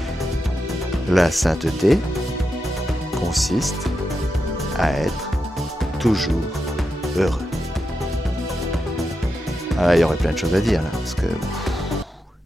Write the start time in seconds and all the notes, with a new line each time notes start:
Already playing: E4 G4 B4
0.08 E1 E3, closed hi-hat
0.20 E1 G4, open hi-hat, high tom, cabasa
0.32 kick, closed hi-hat, high tom, cabasa
0.44 B1 E3, kick, closed hi-hat, cabasa
0.57 B3, closed hi-hat
0.69 B1 E3, open hi-hat, cabasa
0.81 B1, closed hi-hat, cabasa
0.93 B1 E4, kick, snare, clap, closed hi-hat, cabasa
1.06 E3, snare, closed hi-hat
1.18 B1 G4, open hi-hat, cabasa
1.30 closed hi-hat, cabasa
1.42 B1 D#3 D#4 F#4, kick, closed hi-hat, cabasa
1.54 B3, closed hi-hat
1.66 B1 D#3, open hi-hat, high tom, cabasa
1.80 closed hi-hat, cabasa
1.91 B1 D#4, kick, snare, clap, closed hi-hat, cabasa
2.03 B1 D#3, closed hi-hat
2.15 B1 F#4, open hi-hat, high tom, cabasa
2.27 closed hi-hat, high tom, cabasa
2.40 B1 D#3, kick, closed hi-hat, cabasa
2.52 B3, closed hi-hat
2.64 B1 D#3, open hi-hat, cabasa
2.76 B1, closed hi-hat, cabasa
2.89 B1 D#4, kick, snare, clap, closed hi-hat, cabasa
3.01 D#3, closed hi-hat
3.13 B1 F#4, open hi-hat, high tom, cabasa
3.25 closed hi-hat, cabasa
3.37 G1 D3 G3 G4 A4 D5, kick, closed hi-hat, cabasa
3.50 A3, closed hi-hat
3.61 G1 D3, open hi-hat, high tom, cabasa
3.74 closed hi-hat, cabasa
3.86 G1 B3, kick, snare, clap, closed hi-hat, cabasa
3.98 G1 D3, closed hi-hat
4.10 G1 D4, open hi-hat, high tom, cabasa
4.22 kick, closed hi-hat, high tom, cabasa
4.34 D1 D3, kick, closed hi-hat, cabasa
4.47 A3, closed hi-hat
4.59 D1 D3, open hi-hat, cabasa
4.71 D1, closed hi-hat, cabasa
4.83 D1 B3, kick, snare, clap, closed hi-hat, cabasa
4.96 D3, closed hi-hat
5.08 D1 D4, open hi-hat, cabasa
5.20 closed hi-hat, cabasa
5.32 D2 D3 D4 F#4, kick, closed hi-hat, cabasa
5.44 A3, closed hi-hat
5.57 D2 D3, open hi-hat, high tom, cabasa
5.69 closed hi-hat, cabasa
5.81 D2 D4, kick, snare, clap, closed hi-hat, cabasa
5.93 D2 D3, closed hi-hat
6.06 D2 F#4, open hi-hat, high tom, cabasa
6.18 closed hi-hat, high tom, cabasa
6.30 D2 D3, kick, closed hi-hat, cabasa
6.42 A3, closed hi-hat
6.54 D2 D3, open hi-hat, cabasa
6.67 D2, closed hi-hat, cabasa
6.79 D2 D4, kick, snare, clap, closed hi-hat, cabasa
6.91 D3, closed hi-hat
7.03 D2 F#4, open hi-hat, high tom, cabasa
7.15 closed hi-hat, cabasa
7.27 E1 E3 E4 G4 B4, kick, closed hi-hat, cabasa
7.40 B3, closed hi-hat
7.52 E1 E3, open hi-hat, high tom, cabasa
7.64 closed hi-hat, cabasa
7.76 E1 E4, kick, snare, clap, closed hi-hat, cabasa
7.88 E1 E3, closed hi-hat
8.00 E1 G4, open hi-hat, high tom, cabasa
8.12 kick, closed hi-hat, high tom, cabasa
8.25 B1 E3, kick, closed hi-hat, swell, cabasa
8.37 B3, open hi-hat
8.49 E1 B4, open hi-hat, cabasa
8.62 E1 B3, closed hi-hat, cabasa
8.74 E2 B4, kick, snare, clap, closed hi-hat, cabasa
8.86 G4, snare, closed hi-hat, high tom
8.98 E2 E4, open hi-hat, mid tom, cabasa
9.10 E4, closed hi-hat, mid tom, cabasa
9.22 B1 D#3 D#4 F#4, kick, closed hi-hat, crash, cabasa
9.35 B3, closed hi-hat
9.47 B1 D#3, open hi-hat, high tom, cabasa
9.59 closed hi-hat, cabasa
9.71 B1 D#4, kick, snare, clap, closed hi-hat, cabasa
9.84 B1 D#3, closed hi-hat
9.96 B1 F#4, open hi-hat, high tom, cabasa
10.08 closed hi-hat, high tom, cabasa
10.20 B1 D#3, kick, closed hi-hat, cabasa
10.32 B3, closed hi-hat
10.44 B1 D#3, open hi-hat, cabasa
10.56 B1, closed hi-hat, cabasa
10.68 B1 D#4, kick, snare, clap, closed hi-hat, cabasa
10.81 D#3, closed hi-hat
10.93 B1 F#4, open hi-hat, high tom, cabasa
11.05 closed hi-hat, cabasa
11.17 G1 D3 G3 G4 A4 D5, kick, closed hi-hat, cabasa
11.30 A3, closed hi-hat
11.42 G1 D3, open hi-hat, high tom, cabasa
11.54 closed hi-hat, cabasa
11.66 G1 B3, kick, snare, clap, closed hi-hat, cabasa
11.79 G1 D3, closed hi-hat
11.91 G1 D4, open hi-hat, high tom, cabasa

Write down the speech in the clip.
la sainteté consiste à être toujours heureux. Ah, il y aurait plein de choses à dire là, parce que